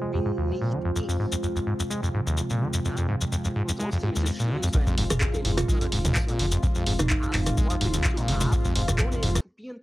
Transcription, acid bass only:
0.02 0.12 G#3 medium
0.14 0.20 F2 medium
0.25 0.32 G#2 medium
0.38 0.50 D#2 medium
0.49 0.53 F2 medium
0.61 0.74 A#2 medium
0.72 0.79 D#3 loud
0.85 0.91 F2 medium
0.96 1.00 F2 medium
1.08 1.18 F2 medium
1.19 1.26 G#2 medium
1.32 1.36 F2 medium
1.43 1.47 F2 medium
1.56 1.59 F2 medium
1.67 1.74 G#2 medium
1.79 1.83 F2 medium
1.90 2.01 G#3 medium
2.03 2.09 F2 medium
2.14 2.21 G#2 medium
2.27 2.39 D#2 medium
2.38 2.42 F2 medium
2.50 2.63 A#2 medium
2.61 2.68 D#3 loud
2.74 2.80 F2 medium
2.85 2.89 F2 medium
2.98 3.07 F2 medium
3.09 3.16 G#2 medium
3.21 3.25 F2 medium
3.32 3.36 F2 medium
3.45 3.48 F2 medium
3.56 3.63 G#2 medium
3.68 3.72 F2 medium
3.79 3.90 G#3 medium
3.92 3.98 F2 medium
4.03 4.10 G#2 medium
4.16 4.28 D#2 medium
4.27 4.31 F2 medium
4.39 4.52 A#2 medium
4.50 4.57 D#3 medium
4.63 4.69 F2 medium
4.74 4.78 F2 medium
4.87 4.96 F2 medium
4.98 5.05 G#2 medium
5.10 5.14 F2 medium
5.21 5.25 F2 medium
5.34 5.38 F2 medium
5.45 5.52 G#2 medium
5.57 5.61 F2 medium
5.68 5.79 G#3 medium
5.81 5.87 F2 medium
5.92 5.99 G#2 medium
6.05 6.17 D#2 medium
6.16 6.20 F2 medium
6.28 6.41 A#2 medium
6.39 6.46 D#3 loud
6.52 6.58 F2 medium
6.63 6.67 F2 medium
6.76 6.85 F2 medium
6.87 6.94 G#2 medium
6.99 7.03 F2 medium
7.10 7.14 F2 medium
7.23 7.26 F2 medium
7.34 7.41 G#2 medium
7.47 7.50 F2 medium
7.57 7.68 G#3 medium
7.70 7.76 F2 medium
7.81 7.88 G#2 medium
7.94 8.06 D#2 medium
8.05 8.09 F2 medium
8.17 8.30 A#2 medium
8.28 8.35 D#3 loud
8.41 8.47 F2 medium
8.52 8.56 F2 medium
8.65 8.74 F2 medium
8.76 8.83 G#2 medium
8.88 8.92 F2 medium
8.99 9.03 F2 medium
9.12 9.16 F2 medium
9.23 9.30 G#2 medium
9.36 9.39 F2 medium

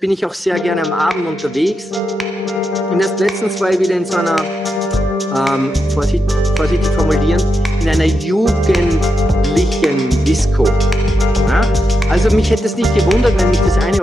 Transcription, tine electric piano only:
0.52 1.88 G3 medium
0.52 1.89 G4 medium
0.52 1.90 A4 medium
0.58 1.91 A#4 medium
0.58 1.92 F5 medium
1.91 2.43 G3 medium
1.91 2.44 G4 medium
1.91 2.44 A4 medium
1.91 2.45 A#4 medium
1.91 2.45 F5 medium
2.46 2.59 G3 medium
2.46 2.59 G4 medium
2.46 2.60 A4 medium
2.46 2.60 A#4 medium
2.46 2.61 F5 medium
2.71 4.06 G3 medium
2.71 4.07 G4 medium
2.71 4.08 A#4 medium
2.76 4.09 D5 medium
2.76 4.10 F5 medium
4.09 4.62 G3 medium
4.09 4.62 G4 medium
4.09 4.62 A#4 medium
4.09 4.63 D5 medium
4.09 4.63 F5 loud
4.64 4.77 G3 medium
4.64 4.77 G4 medium
4.64 4.78 A#4 medium
4.64 4.78 D5 medium
4.64 4.79 F5 medium
4.89 6.25 G3 medium
4.89 6.25 G4 medium
4.89 6.26 A4 medium
4.95 6.28 C5 medium
4.95 6.28 D5 medium
6.27 6.80 G3 medium
6.27 6.80 G4 medium
6.27 6.81 A4 medium
6.27 6.81 C5 medium
6.27 6.82 D5 loud
6.81 6.95 G3 medium
6.81 6.96 G4 medium
6.81 6.96 A4 medium
6.81 6.96 C5 medium
6.81 6.97 D5 medium
7.07 8.42 G3 medium
7.07 8.43 G4 medium
7.07 8.44 A4 medium
7.12 8.45 C5 medium
7.12 8.46 F5 medium
8.45 8.98 G3 medium
8.45 8.98 G4 medium
8.45 8.99 A4 medium
8.45 8.99 C5 medium
8.45 8.99 F5 medium
9.00 9.13 G3 medium
9.00 9.14 G4 medium
9.00 9.14 A4 medium
9.00 9.15 C5 medium
9.00 9.15 F5 medium
9.26 10.61 G3 medium
9.26 10.62 G4 medium
9.26 10.63 A4 medium
9.31 10.63 A#4 medium
9.31 10.65 F5 medium
10.63 11.16 G3 medium
10.63 11.17 G4 medium
10.63 11.17 A4 medium
10.63 11.18 A#4 medium
10.63 11.18 F5 medium
11.18 11.31 G3 medium
11.18 11.32 G4 medium
11.18 11.32 A4 medium
11.18 11.33 A#4 medium
11.18 11.33 F5 medium
11.43 12.79 G3 medium
11.43 12.80 G4 medium
11.43 12.80 A#4 medium
11.48 12.81 D5 medium
11.48 12.82 F5 medium
12.81 13.34 G3 medium
12.81 13.35 G4 medium
12.81 13.35 A#4 medium
12.81 13.35 D5 medium
12.81 13.36 F5 loud
13.36 13.49 G3 medium
13.36 13.50 G4 medium
13.36 13.50 A#4 medium
13.36 13.51 D5 medium
13.36 13.51 F5 medium
13.61 13.99 G3 medium
13.61 13.99 G4 medium
13.61 13.99 A4 medium
13.66 13.99 C5 medium
13.66 13.99 D5 medium

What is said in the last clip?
bin ich auch sehr gerne am Abend unterwegs. Und erst letztens war ich wieder in so einer ähm, vorsichtig, vorsichtig formulieren, in einer jugendlichen Disco. Ja? Mhm. Also mich hätte es nicht gewundert, wenn mich das eine